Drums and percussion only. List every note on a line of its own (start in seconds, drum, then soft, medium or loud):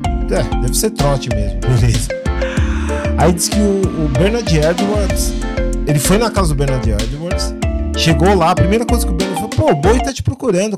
0.04 kick loud
0.04 closed hi-hat medium
0.36 closed hi-hat medium
0.68 closed hi-hat medium
0.99 snare loud
0.99 closed hi-hat medium
1.31 kick loud
1.31 closed hi-hat medium
1.62 closed hi-hat soft
1.78 kick loud
1.94 cross-stick medium
1.94 snare loud
1.94 closed hi-hat medium
2.26 kick loud
2.26 closed hi-hat medium
2.57 kick loud
2.57 closed hi-hat medium
2.89 closed hi-hat medium
3.20 closed hi-hat medium
3.52 snare loud
3.52 closed hi-hat medium
3.83 kick medium
3.83 closed hi-hat medium
4.15 kick medium
4.15 closed hi-hat medium
4.47 kick medium
4.47 closed hi-hat medium
4.62 snare medium
4.78 snare loud
4.78 closed hi-hat medium
4.94 kick medium
5.10 kick loud
5.10 closed hi-hat medium
5.10 crash loud
5.42 closed hi-hat medium
5.73 closed hi-hat medium
6.04 snare loud
6.04 closed hi-hat medium
6.36 kick loud
6.36 closed hi-hat medium
6.68 closed hi-hat medium
6.83 kick loud
6.99 cross-stick loud
6.99 snare loud
6.99 closed hi-hat medium
7.31 kick medium
7.31 closed hi-hat medium
7.62 kick loud
7.62 closed hi-hat medium
7.94 closed hi-hat medium
8.26 closed hi-hat medium
8.57 closed hi-hat medium
8.89 kick loud
8.89 closed hi-hat medium
9.20 snare loud
9.20 closed hi-hat medium
9.52 cross-stick medium
9.52 snare medium
9.52 closed hi-hat medium
9.83 kick loud
9.83 closed hi-hat medium